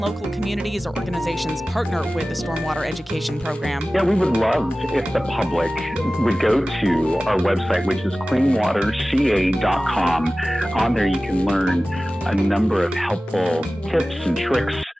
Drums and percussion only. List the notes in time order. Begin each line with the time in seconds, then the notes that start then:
0.06 low bongo, high conga, high timbale, maracas
0.24 low bongo, high timbale, claves, maracas
0.42 low bongo, high conga, low timbale, maracas
0.60 low timbale, maracas
0.78 low conga, maracas
0.95 low bongo, low timbale, claves, maracas
1.02 low conga
1.13 high bongo, high conga, long guiro, maracas
1.31 high conga, maracas
1.49 high bongo, high conga, high timbale, short guiro, claves, maracas
1.67 high bongo, high conga, high timbale, short guiro, maracas
1.84 high bongo, high conga, long guiro, maracas
2.03 high bongo, high conga, high timbale, maracas
2.20 high bongo, low bongo, high conga, high timbale, low timbale, short guiro, claves, maracas
2.38 high bongo, high conga, short guiro, maracas
2.56 high bongo, high conga, high timbale, long guiro, claves, maracas
2.75 high conga, maracas
2.92 high bongo, high conga, high timbale, short guiro, maracas
3.10 high bongo, low conga, high timbale, short guiro, claves, maracas
3.27 high bongo, high conga, low conga, long guiro, maracas
3.45 high bongo, high conga, high timbale, maracas
3.63 high bongo, low bongo, high conga, low timbale, short guiro, maracas
3.81 high bongo, high timbale, short guiro, claves, maracas
3.99 high bongo, high conga, long guiro, maracas
4.17 high conga, maracas
4.35 high bongo, high conga, high timbale, short guiro, claves, maracas
4.53 high bongo, high conga, high timbale, short guiro, maracas
4.70 high bongo, high conga, long guiro, maracas
4.89 high bongo, high conga, high timbale, maracas
5.06 high bongo, low bongo, high conga, high timbale, low timbale, short guiro, claves, maracas
5.24 high bongo, high conga, short guiro, maracas
5.42 high bongo, high conga, high timbale, long guiro, claves, maracas
5.60 high conga, maracas
5.78 high bongo, high conga, high timbale, short guiro, maracas
5.96 high bongo, low conga, high timbale, short guiro, claves, maracas
6.14 high bongo, high conga, long guiro, maracas
6.31 high bongo, high conga, high timbale, maracas
6.49 high bongo, high conga, low timbale, short guiro, maracas
6.67 low bongo, high conga, high timbale, short guiro, claves, maracas
6.85 high bongo, high conga, long guiro, maracas
7.03 high conga, maracas
7.20 high bongo, high conga, high timbale, short guiro, claves, maracas
7.39 high bongo, high conga, high timbale, short guiro, maracas
7.56 high bongo, high conga, long guiro, maracas
7.74 high bongo, high conga, high timbale, maracas
7.91 high bongo, low bongo, high conga, high timbale, short guiro, claves, maracas
8.10 high bongo, high conga, short guiro, maracas
8.27 high bongo, high timbale, long guiro, claves, maracas
8.46 high conga, maracas
8.63 high bongo, high conga, high timbale, short guiro, maracas
8.82 high bongo, low conga, high timbale, short guiro, claves, maracas
9.00 high bongo, high conga, low conga, long guiro, maracas
9.18 high bongo, high conga, high timbale, maracas
9.36 high bongo, low bongo, high conga, short guiro, maracas
9.53 high bongo, high conga, high timbale, short guiro, claves, maracas
9.72 high bongo, high conga, long guiro, maracas
9.90 high conga, maracas
10.07 high bongo, high conga, high timbale, short guiro, claves, maracas
10.25 high bongo, high conga, high timbale, short guiro, maracas
10.43 high bongo, high conga, long guiro, maracas
10.61 high bongo, high conga, high timbale, maracas
10.78 high bongo, low bongo, high conga, high timbale, low timbale, short guiro, claves, maracas
10.96 high bongo, high conga, short guiro, maracas
11.13 high bongo, high conga, high timbale, long guiro, claves, maracas
11.32 high conga, maracas
11.49 high bongo, high conga, high timbale, short guiro, maracas
11.61 high bongo
11.67 low conga, high timbale, short guiro, claves, maracas
11.72 low bongo
11.85 low bongo, high conga, low conga, long guiro, maracas
11.97 low bongo
12.03 high conga, maracas
12.09 low bongo
12.21 low bongo, high conga, low timbale, short guiro, maracas
12.33 low bongo
12.38 low timbale, short guiro, claves, maracas
12.44 low bongo
12.56 high bongo, high conga, long guiro, maracas
12.75 high conga, maracas
12.92 high bongo, high conga, high timbale, short guiro, claves, maracas
13.10 high bongo, high conga, high timbale, short guiro, maracas
13.28 high bongo, high conga, long guiro, maracas
13.46 high bongo, high conga, high timbale, maracas
13.63 high bongo, low bongo, high conga, high timbale, low timbale, short guiro, claves, maracas
13.83 high bongo, high conga, short guiro, maracas
14.00 high bongo, high timbale, long guiro, claves, maracas
14.18 high conga, maracas
14.36 high bongo, high conga, high timbale, short guiro, maracas
14.54 high bongo, low conga, high timbale, short guiro, claves, maracas
14.71 high bongo, high conga, low conga, long guiro, maracas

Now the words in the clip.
local communities or organizations partner with the Stormwater Education Program? Yeah, we would love if the public would go to our website, which is cleanwaterca.com. On there, you can learn a number of helpful tips and tricks